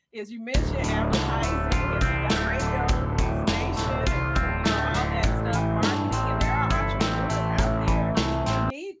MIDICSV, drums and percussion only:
0, 0, Header, 1, 2, 480
1, 0, Start_track
1, 0, Key_signature, -1, "minor"
1, 0, Tempo, 585366
1, 448, Time_signature, 4, 2, 24, 8
1, 7136, End_track
2, 0, Start_track
2, 0, Title_t, "Drums"
2, 443, Note_on_c, 9, 42, 69
2, 450, Note_on_c, 9, 36, 89
2, 525, Note_off_c, 9, 42, 0
2, 532, Note_off_c, 9, 36, 0
2, 688, Note_on_c, 9, 42, 55
2, 770, Note_off_c, 9, 42, 0
2, 928, Note_on_c, 9, 42, 70
2, 931, Note_on_c, 9, 38, 84
2, 1010, Note_off_c, 9, 42, 0
2, 1013, Note_off_c, 9, 38, 0
2, 1174, Note_on_c, 9, 42, 55
2, 1256, Note_off_c, 9, 42, 0
2, 1410, Note_on_c, 9, 36, 94
2, 1410, Note_on_c, 9, 42, 76
2, 1492, Note_off_c, 9, 36, 0
2, 1492, Note_off_c, 9, 42, 0
2, 1648, Note_on_c, 9, 42, 55
2, 1651, Note_on_c, 9, 36, 64
2, 1730, Note_off_c, 9, 42, 0
2, 1733, Note_off_c, 9, 36, 0
2, 1884, Note_on_c, 9, 42, 72
2, 1887, Note_on_c, 9, 38, 88
2, 1966, Note_off_c, 9, 42, 0
2, 1969, Note_off_c, 9, 38, 0
2, 2128, Note_on_c, 9, 42, 57
2, 2210, Note_off_c, 9, 42, 0
2, 2365, Note_on_c, 9, 42, 71
2, 2372, Note_on_c, 9, 36, 95
2, 2447, Note_off_c, 9, 42, 0
2, 2454, Note_off_c, 9, 36, 0
2, 2610, Note_on_c, 9, 42, 52
2, 2613, Note_on_c, 9, 36, 61
2, 2692, Note_off_c, 9, 42, 0
2, 2695, Note_off_c, 9, 36, 0
2, 2847, Note_on_c, 9, 42, 63
2, 2850, Note_on_c, 9, 38, 92
2, 2929, Note_off_c, 9, 42, 0
2, 2932, Note_off_c, 9, 38, 0
2, 3092, Note_on_c, 9, 42, 55
2, 3096, Note_on_c, 9, 38, 28
2, 3174, Note_off_c, 9, 42, 0
2, 3178, Note_off_c, 9, 38, 0
2, 3333, Note_on_c, 9, 42, 68
2, 3335, Note_on_c, 9, 36, 90
2, 3415, Note_off_c, 9, 42, 0
2, 3417, Note_off_c, 9, 36, 0
2, 3572, Note_on_c, 9, 42, 51
2, 3576, Note_on_c, 9, 36, 66
2, 3654, Note_off_c, 9, 42, 0
2, 3658, Note_off_c, 9, 36, 0
2, 3815, Note_on_c, 9, 42, 64
2, 3819, Note_on_c, 9, 38, 87
2, 3897, Note_off_c, 9, 42, 0
2, 3901, Note_off_c, 9, 38, 0
2, 4053, Note_on_c, 9, 42, 51
2, 4057, Note_on_c, 9, 38, 27
2, 4135, Note_off_c, 9, 42, 0
2, 4139, Note_off_c, 9, 38, 0
2, 4289, Note_on_c, 9, 42, 67
2, 4295, Note_on_c, 9, 36, 89
2, 4371, Note_off_c, 9, 42, 0
2, 4377, Note_off_c, 9, 36, 0
2, 4535, Note_on_c, 9, 42, 50
2, 4617, Note_off_c, 9, 42, 0
2, 4779, Note_on_c, 9, 42, 72
2, 4782, Note_on_c, 9, 38, 92
2, 4861, Note_off_c, 9, 42, 0
2, 4864, Note_off_c, 9, 38, 0
2, 5022, Note_on_c, 9, 42, 54
2, 5104, Note_off_c, 9, 42, 0
2, 5256, Note_on_c, 9, 42, 78
2, 5258, Note_on_c, 9, 36, 97
2, 5338, Note_off_c, 9, 42, 0
2, 5340, Note_off_c, 9, 36, 0
2, 5497, Note_on_c, 9, 42, 55
2, 5499, Note_on_c, 9, 36, 70
2, 5579, Note_off_c, 9, 42, 0
2, 5581, Note_off_c, 9, 36, 0
2, 5745, Note_on_c, 9, 42, 73
2, 5748, Note_on_c, 9, 38, 93
2, 5827, Note_off_c, 9, 42, 0
2, 5830, Note_off_c, 9, 38, 0
2, 5985, Note_on_c, 9, 42, 54
2, 6067, Note_off_c, 9, 42, 0
2, 6220, Note_on_c, 9, 36, 92
2, 6223, Note_on_c, 9, 42, 72
2, 6302, Note_off_c, 9, 36, 0
2, 6305, Note_off_c, 9, 42, 0
2, 6460, Note_on_c, 9, 36, 66
2, 6461, Note_on_c, 9, 42, 54
2, 6542, Note_off_c, 9, 36, 0
2, 6543, Note_off_c, 9, 42, 0
2, 6697, Note_on_c, 9, 42, 73
2, 6700, Note_on_c, 9, 38, 91
2, 6779, Note_off_c, 9, 42, 0
2, 6782, Note_off_c, 9, 38, 0
2, 6940, Note_on_c, 9, 42, 54
2, 6943, Note_on_c, 9, 38, 29
2, 7022, Note_off_c, 9, 42, 0
2, 7025, Note_off_c, 9, 38, 0
2, 7136, End_track
0, 0, End_of_file